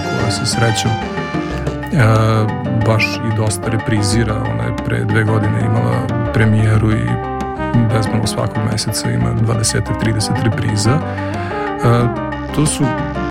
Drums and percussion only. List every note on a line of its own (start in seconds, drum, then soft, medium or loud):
0.04 high conga soft
0.04 low agogo medium
0.19 high conga medium
0.19 low timbale medium
0.19 low agogo loud
0.19 short guiro medium
0.19 claves medium
0.36 high conga medium
0.36 short guiro medium
0.53 high conga medium
0.53 low agogo medium
0.53 long guiro medium
0.68 low agogo loud
0.68 claves medium
0.86 high conga medium
0.86 short guiro medium
1.01 high conga medium
1.01 high timbale medium
1.01 low agogo medium
1.01 short guiro medium
1.17 low conga medium
1.17 high timbale medium
1.17 low agogo loud
1.17 long guiro medium
1.17 claves medium
1.34 low conga medium
1.34 low timbale loud
1.34 low agogo medium
1.50 low timbale medium
1.50 short guiro medium
1.67 low conga loud
1.67 low timbale medium
1.67 low agogo medium
1.67 short guiro medium
1.83 high conga soft
1.83 low agogo loud
1.83 claves medium
1.99 high conga soft
1.99 low agogo medium
2.16 high conga loud
2.16 low agogo medium
2.33 high conga soft
2.48 high conga soft
2.48 low conga medium
2.48 low agogo loud
2.48 claves medium
2.65 high conga soft
2.65 low agogo medium
2.81 high conga medium
2.81 low timbale medium
2.81 low agogo loud
2.81 claves medium
2.98 high conga medium
3.15 high conga soft
3.15 low agogo medium
3.31 high conga soft
3.31 low agogo loud
3.31 claves medium
3.47 high conga medium
3.63 high conga soft
3.63 low agogo medium
3.79 high conga soft
3.79 low agogo loud
3.79 claves medium
3.96 high conga soft
3.96 low agogo medium
4.12 high conga medium
4.12 low timbale medium
4.29 high conga medium
4.29 low agogo medium
4.45 high conga soft
4.45 low agogo loud
4.45 claves medium
4.62 high conga soft
4.62 low agogo medium
4.78 high conga loud
4.78 low agogo medium
4.94 high conga soft
5.10 high conga soft
5.10 low conga medium
5.10 low agogo loud
5.10 claves medium
5.27 high conga soft
5.27 low conga medium
5.27 low agogo medium
5.43 high conga medium
5.43 low timbale medium
5.43 low agogo loud
5.43 claves medium
5.60 high conga medium
5.76 high conga soft
5.76 low agogo medium
5.92 high conga soft
5.92 low agogo loud
5.92 claves medium
6.09 high conga medium
6.25 high conga soft
6.25 low agogo medium
6.41 high conga soft
6.41 low agogo loud
6.41 claves medium
6.58 high conga soft
6.58 low agogo medium
6.74 high conga medium
6.74 low timbale medium
6.91 high conga medium
6.91 low agogo medium
7.07 high conga soft
7.07 low agogo loud
7.07 claves medium
7.24 high conga soft
7.24 low agogo medium
7.41 high conga medium
7.41 low agogo medium
7.57 high conga soft
7.74 high conga soft
7.74 low conga medium
7.74 low agogo loud
7.74 claves medium
7.90 high conga soft
7.90 low agogo medium
8.06 high conga medium
8.06 low timbale medium
8.06 low agogo loud
8.06 claves medium
8.23 high conga medium
8.39 high conga soft
8.39 low agogo medium
8.55 high conga soft
8.55 low agogo loud
8.55 claves medium
8.72 high conga medium
8.88 high conga soft
8.88 low agogo medium
9.04 high conga soft
9.04 low agogo loud
9.04 claves medium
9.21 high conga soft
9.21 low agogo medium
9.37 high conga medium
9.37 low timbale medium
9.53 high conga medium
9.53 low agogo medium
9.69 high conga soft
9.69 low agogo loud
9.69 claves medium
9.86 high conga soft
9.86 low agogo medium
10.03 high conga medium
10.03 low agogo medium
10.21 high conga soft
10.35 high conga soft
10.35 low conga medium
10.35 low agogo loud
10.35 claves medium
10.52 high conga soft
10.52 low conga medium
10.52 low agogo medium
10.68 high conga medium
10.68 low agogo loud
10.68 claves medium
10.85 high conga medium
11.01 high conga soft
11.01 low agogo medium
11.18 high conga soft
11.18 low agogo loud
11.18 claves medium
11.34 high conga medium
11.51 high conga soft
11.51 low agogo medium
11.67 high conga soft
11.67 low agogo loud
11.67 claves medium
11.83 high conga soft
11.83 low agogo medium
11.99 high conga medium
11.99 low timbale medium
12.16 high conga medium
12.16 low agogo medium
12.32 high conga soft
12.32 low agogo loud
12.32 long guiro medium
12.32 claves medium
12.49 high conga soft
12.49 low agogo medium
12.66 high conga medium
12.66 low agogo medium
12.66 short guiro medium
12.83 high conga soft
12.83 short guiro medium
12.98 high conga soft
12.98 low conga medium
12.98 low agogo loud
12.98 long guiro medium
12.98 claves medium
13.15 high conga soft
13.15 low agogo medium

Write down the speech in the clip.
koja se srećom e, baš i dosta reprizira. Ona je pre dve godine imala premijeru i bezmalo svakog meseca ima 20-30 repriza. E, to su